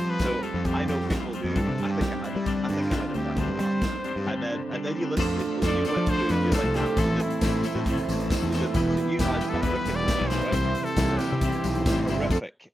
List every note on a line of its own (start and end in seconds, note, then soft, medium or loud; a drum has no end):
0.00 0.19 F3 medium
0.00 0.20 F3 medium
0.00 0.46 G3 medium
0.00 0.19 C4 medium
0.00 0.45 C4 medium
0.00 0.42 F4 medium
0.00 0.11 C5 loud
0.10 0.44 B4 loud
0.19 0.65 C4 medium
0.19 kick loud
0.19 snare loud
0.19 closed hi-hat medium
0.43 0.66 G3 medium
0.43 0.67 C4 medium
0.43 0.67 F4 medium
0.43 0.67 A4 medium
0.43 closed hi-hat medium
0.54 0.85 F2 medium
0.65 1.10 F3 medium
0.65 0.91 G3 medium
0.65 0.90 C4 loud
0.65 0.88 F4 loud
0.65 0.88 G4 medium
0.65 kick medium
0.65 closed hi-hat medium
0.87 1.09 F2 medium
0.87 1.56 F3 medium
0.87 1.13 C4 medium
0.87 1.13 F4 medium
0.87 1.30 G4 medium
0.87 closed hi-hat medium
0.92 1.12 G3 medium
1.00 snare soft
1.10 1.55 F3 medium
1.10 1.36 G3 medium
1.10 1.34 C4 medium
1.10 kick loud
1.10 snare loud
1.10 closed hi-hat medium
1.14 1.32 F4 medium
1.33 1.56 G3 soft
1.33 1.57 C4 medium
1.33 1.55 F4 medium
1.33 closed hi-hat medium
1.44 1.55 F2 medium
1.55 2.45 G2 medium
1.55 1.67 G2 medium
1.55 2.01 D3 loud
1.55 1.81 G3 medium
1.55 1.80 C4 loud
1.55 1.78 D4 medium
1.55 1.92 A4 medium
1.55 kick loud
1.55 closed hi-hat medium
1.69 1.78 C3 medium
1.78 2.00 G2 medium
1.78 2.26 G3 medium
1.78 2.25 C4 medium
1.78 2.24 D4 medium
1.78 closed hi-hat medium
1.90 2.27 G4 medium
2.01 2.46 C4 medium
2.01 kick loud
2.01 snare loud
2.01 closed hi-hat medium
2.24 2.46 G3 medium
2.24 2.48 C4 medium
2.24 2.48 D4 medium
2.24 2.48 E4 medium
2.24 closed hi-hat medium
2.36 2.67 G3 medium
2.46 2.91 G2 loud
2.46 2.90 D3 loud
2.46 2.70 G3 loud
2.46 2.69 C4 loud
2.46 2.82 D4 medium
2.46 2.68 D4 loud
2.46 kick medium
2.46 closed hi-hat medium
2.68 2.90 G2 medium
2.68 3.82 D3 medium
2.68 2.91 G3 soft
2.68 2.92 C4 medium
2.68 2.94 D4 medium
2.68 closed hi-hat medium
2.81 3.15 F4 medium
2.81 snare soft
2.91 3.36 D3 medium
2.91 3.15 G3 medium
2.91 3.15 C4 medium
2.91 3.13 D4 medium
2.91 kick loud
2.91 snare loud
2.91 closed hi-hat medium
3.14 3.36 D2 medium
3.14 3.36 G3 medium
3.14 3.37 C4 medium
3.14 3.37 D4 medium
3.14 3.41 G4 medium
3.14 closed hi-hat medium
3.36 3.48 D2 loud
3.36 3.82 G2 medium
3.36 3.82 D3 loud
3.36 3.61 G3 loud
3.36 3.59 C4 medium
3.36 3.58 D4 loud
3.36 4.74 C5 medium
3.36 kick loud
3.36 closed hi-hat medium
3.49 3.59 G2 medium
3.59 3.81 G3 medium
3.59 4.06 G3 medium
3.59 4.04 C4 medium
3.59 4.03 D4 medium
3.59 closed hi-hat medium
3.82 4.26 C4 medium
3.82 kick loud
3.82 snare loud
3.82 closed hi-hat medium
4.04 4.27 G3 medium
4.04 4.27 C4 medium
4.04 4.28 D4 medium
4.04 closed hi-hat medium
4.16 4.27 G2 medium
4.26 4.72 G2 medium
4.26 4.70 D3 loud
4.26 4.51 G3 loud
4.26 4.49 C4 loud
4.26 4.48 D4 loud
4.49 5.17 D3 medium
4.49 4.72 G3 medium
4.49 4.73 C4 medium
4.49 4.74 D4 medium
4.72 5.16 D3 medium
4.72 4.97 G3 medium
4.72 4.95 C4 medium
4.72 4.94 D4 medium
4.95 5.18 G3 medium
4.95 5.17 C4 medium
4.95 5.16 D4 medium
5.17 5.38 F2 loud
5.17 5.62 F3 loud
5.17 5.63 A3 loud
5.17 5.63 D4 loud
5.17 8.71 A4 medium
5.17 5.64 A4 loud
5.17 5.64 C5 loud
5.17 6.95 D5 medium
5.17 6.95 F5 medium
5.17 8.71 C6 medium
5.17 kick loud
5.17 crash loud
5.17 tambourine medium
5.40 closed hi-hat medium
5.62 5.83 F2 medium
5.62 5.84 F3 medium
5.62 5.86 A3 medium
5.62 5.85 D4 medium
5.62 5.87 A4 loud
5.62 5.88 C5 loud
5.62 kick loud
5.62 snare loud
5.62 closed hi-hat medium
5.62 tambourine medium
5.67 5.86 D5 loud
5.85 6.08 F3 medium
5.85 6.08 A3 medium
5.85 6.09 D4 loud
5.85 6.10 A4 medium
5.85 6.10 C5 medium
5.85 6.11 D5 loud
5.85 closed hi-hat medium
5.85 tambourine medium
5.97 6.17 F3 loud
6.06 6.52 F3 loud
6.06 6.53 A3 loud
6.06 6.53 D4 loud
6.06 6.32 C5 loud
6.06 kick loud
6.06 closed hi-hat medium
6.11 6.53 A4 loud
6.11 6.54 C5 loud
6.19 tambourine soft
6.29 6.50 F2 loud
6.29 6.55 B4 medium
6.29 closed hi-hat medium
6.29 tambourine medium
6.41 tambourine soft
6.52 6.74 F3 medium
6.52 6.74 A3 medium
6.52 6.75 D4 medium
6.52 6.77 A4 loud
6.52 6.75 A4 medium
6.52 6.75 C5 loud
6.52 kick loud
6.52 snare loud
6.52 closed hi-hat loud
6.52 tambourine loud
6.64 6.84 C2 medium
6.74 6.96 F3 medium
6.74 6.96 A3 medium
6.74 6.96 D4 medium
6.74 7.01 G4 medium
6.74 6.96 A4 medium
6.74 6.96 C5 loud
6.74 snare medium
6.74 closed hi-hat medium
6.86 closed hi-hat soft
6.97 7.18 A1 loud
6.97 7.40 A2 medium
6.97 7.42 E3 loud
6.97 7.42 A3 loud
6.97 7.42 C4 loud
6.97 7.43 E4 loud
6.97 7.23 A4 loud
6.97 8.74 C5 medium
6.97 12.27 E5 medium
6.97 kick loud
6.97 closed hi-hat loud
6.97 tambourine medium
7.20 8.09 E4 medium
7.20 closed hi-hat medium
7.30 closed hi-hat medium
7.41 7.62 A1 medium
7.41 7.63 A2 loud
7.41 7.64 E3 medium
7.41 7.64 A3 loud
7.41 7.64 C4 medium
7.41 7.65 E4 loud
7.41 kick loud
7.41 snare loud
7.41 closed hi-hat loud
7.41 tambourine loud
7.63 7.85 A2 medium
7.63 7.87 E3 medium
7.63 7.86 A3 medium
7.63 7.87 C4 loud
7.63 7.87 E4 medium
7.63 closed hi-hat medium
7.63 tambourine medium
7.76 7.96 A2 loud
7.86 8.30 A2 loud
7.86 8.31 E3 loud
7.86 8.30 A3 loud
7.86 8.31 C4 loud
7.86 8.33 E4 loud
7.86 kick loud
7.86 closed hi-hat medium
7.97 closed hi-hat medium
7.97 tambourine soft
8.09 8.29 A1 loud
8.09 closed hi-hat medium
8.09 tambourine medium
8.20 closed hi-hat soft
8.30 8.52 A2 medium
8.30 8.53 E3 medium
8.30 8.53 A3 medium
8.30 8.53 C4 medium
8.30 8.54 E4 loud
8.30 kick loud
8.30 snare loud
8.30 closed hi-hat loud
8.30 tambourine loud
8.43 8.62 E2 loud
8.52 8.74 A2 medium
8.52 8.75 E3 medium
8.52 8.74 A3 medium
8.52 8.74 C4 medium
8.52 8.77 E4 medium
8.52 snare medium
8.52 closed hi-hat medium
8.52 tambourine medium
8.65 snare soft
8.73 8.95 E1 loud
8.73 9.18 E3 loud
8.73 9.18 G3 loud
8.73 9.19 B3 loud
8.73 9.20 E4 loud
8.73 12.27 G4 medium
8.73 10.50 B4 medium
8.73 10.50 B5 medium
8.73 kick loud
8.73 closed hi-hat medium
8.73 tambourine medium
8.97 closed hi-hat medium
9.19 9.40 E1 loud
9.19 9.40 E3 medium
9.19 9.41 G3 medium
9.19 9.40 B3 medium
9.19 9.42 E4 loud
9.19 9.50 G4 medium
9.19 kick loud
9.19 snare loud
9.19 closed hi-hat loud
9.19 tambourine loud
9.41 9.61 E3 medium
9.41 9.62 G3 medium
9.41 9.62 B3 medium
9.41 9.62 E4 loud
9.41 closed hi-hat medium
9.41 tambourine medium
9.49 9.63 A4 medium
9.54 9.74 E2 loud
9.62 10.06 E3 loud
9.62 10.07 G3 loud
9.62 10.07 B3 loud
9.62 10.07 E4 loud
9.62 9.97 B4 loud
9.62 kick loud
9.62 closed hi-hat medium
9.75 tambourine soft
9.86 10.06 E1 loud
9.86 closed hi-hat medium
9.86 tambourine medium
9.95 10.30 D5 loud
9.95 tambourine soft
10.07 10.29 E3 medium
10.07 10.30 G3 medium
10.07 10.30 B3 medium
10.07 10.31 E4 loud
10.07 kick loud
10.07 snare loud
10.07 closed hi-hat loud
10.07 tambourine loud
10.21 10.41 B1 loud
10.28 10.51 E3 medium
10.28 10.51 G3 loud
10.28 10.51 B3 medium
10.28 10.52 E4 medium
10.28 10.85 C5 loud
10.28 snare medium
10.28 closed hi-hat medium
10.28 tambourine medium
10.42 closed hi-hat soft
10.52 10.73 C2 loud
10.52 10.96 C3 loud
10.52 10.96 E3 medium
10.52 10.98 G3 loud
10.52 10.98 C4 loud
10.52 10.98 E4 loud
10.52 12.29 C5 medium
10.52 12.41 C6 medium
10.52 kick loud
10.52 closed hi-hat loud
10.52 tambourine medium
10.65 tambourine soft
10.75 closed hi-hat medium
10.75 tambourine soft
10.84 11.19 A4 loud
10.84 closed hi-hat soft
10.84 tambourine soft
10.96 11.17 C2 loud
10.96 11.19 C3 medium
10.96 11.20 E3 loud
10.96 11.20 G3 medium
10.96 11.21 C4 medium
10.96 11.21 E4 loud
10.96 kick loud
10.96 snare loud
10.96 closed hi-hat loud
10.96 tambourine loud
11.09 tambourine soft
11.18 11.42 C3 loud
11.18 11.42 E3 medium
11.18 11.42 G3 loud
11.18 12.07 G4 medium
11.18 closed hi-hat medium
11.18 tambourine medium
11.22 11.44 C4 loud
11.22 11.43 E4 loud
11.31 11.52 C3 loud
11.31 tambourine soft
11.41 11.86 C3 loud
11.41 11.86 E3 loud
11.41 11.87 G3 loud
11.41 11.88 C4 loud
11.41 11.88 E4 loud
11.41 kick loud
11.41 closed hi-hat loud
11.41 tambourine soft
11.52 closed hi-hat soft
11.52 tambourine soft
11.64 11.84 B1 medium
11.64 closed hi-hat medium
11.64 tambourine medium
11.75 closed hi-hat soft
11.86 12.06 A1 medium
11.86 12.07 C3 medium
11.86 12.08 E3 medium
11.86 12.08 G3 medium
11.86 12.09 C4 loud
11.86 12.09 E4 medium
11.86 kick loud
11.86 snare loud
11.86 closed hi-hat loud
11.86 tambourine loud
11.97 tambourine soft
12.08 12.29 G1 loud
12.08 12.29 C3 medium
12.08 12.29 E3 medium
12.08 12.30 G3 medium
12.08 12.31 C4 medium
12.08 12.30 E4 medium
12.08 closed hi-hat medium
12.08 tambourine medium
12.20 snare soft
12.20 tambourine soft
12.30 12.41 F2 loud
12.30 12.41 F3 loud
12.30 12.41 A3 loud
12.30 12.41 D4 loud
12.30 12.41 A4 medium
12.30 12.41 A4 loud
12.30 12.41 A4 medium
12.30 12.41 C5 loud
12.30 12.41 D5 medium
12.30 12.41 F5 medium
12.30 kick loud
12.30 tambourine medium
12.30 crash medium